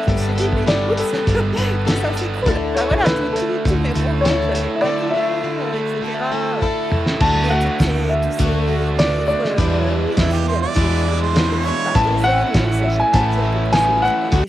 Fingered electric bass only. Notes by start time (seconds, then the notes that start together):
0.07 G1
1.27 G1
1.58 G1
2.47 D2
3.66 D2
3.96 D2
7.21 D2
7.80 D2
8.40 D2
9.58 E2
10.18 E2
10.77 E2
11.95 A1
12.55 A1
13.14 A1
14.32 D2